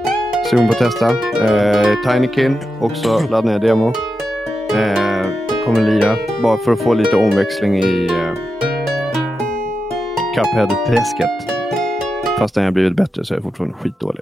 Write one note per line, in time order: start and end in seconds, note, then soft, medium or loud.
0.00 0.56 F4 medium
0.04 0.77 A#2 medium
0.04 3.12 G#4 medium
0.04 0.31 G#5 medium
0.33 0.56 F5 medium
0.45 0.51 A#4 medium
0.56 3.12 F4 medium
0.56 0.73 F5 medium
0.71 0.81 C#5 medium
0.81 1.54 F3 medium
0.81 1.00 G#4 medium
0.96 1.06 C#5 medium
1.09 1.33 A#4 medium
1.22 1.28 F4 medium
1.33 2.09 D4 medium
1.33 1.47 A#4 medium
1.47 1.58 G#4 medium
1.59 2.31 A#2 medium
1.73 1.84 G#4 medium
1.84 3.36 F4 loud
2.10 3.11 D4 medium
2.37 2.88 D3 medium
2.89 3.15 D#3 medium
3.17 3.88 F3 medium
3.17 4.46 D#4 medium
3.68 6.00 A4 medium
3.94 4.19 G#4 medium
4.20 4.69 C#5 medium
4.46 5.22 D#4 medium
4.69 5.43 C3 medium
4.69 4.95 G#4 medium
4.96 5.46 F4 medium
5.24 5.49 D#4 medium
5.49 6.22 C4 medium
5.49 6.24 D#4 medium
5.49 5.74 G#4 medium
5.75 6.00 C#5 medium
6.01 6.24 A4 medium
6.01 6.42 A#4 loud
6.28 6.99 D#3 medium
6.28 9.39 G4 medium
6.80 8.34 D#4 medium
7.04 7.77 G3 medium
7.04 7.29 A#4 loud
7.31 7.81 C#5 medium
7.82 8.55 A#2 medium
7.82 8.07 A#4 medium
8.09 8.59 F4 medium
8.36 9.36 D#4 medium
8.61 9.12 C#3 medium
8.61 8.86 A#4 medium
8.87 9.11 C#5 medium
9.13 9.39 C3 medium
9.13 9.55 D#4 loud
9.39 10.11 A#2 medium
9.39 11.71 G#4 medium
9.91 11.46 F4 medium
10.17 10.89 F3 medium
10.17 10.42 A#5 loud
10.44 10.68 G#5 medium
10.69 12.45 D4 medium
10.69 10.94 A#5 medium
10.95 11.67 A#2 medium
10.95 11.20 G#5 medium
11.21 11.46 F5 medium
11.47 12.23 F4 medium
11.47 11.72 C#5 medium
11.71 12.44 F3 medium
11.71 12.45 G#4 medium
11.76 11.99 F5 medium
12.01 12.24 C#5 medium
12.23 12.45 F4 medium
12.23 12.45 G#4 medium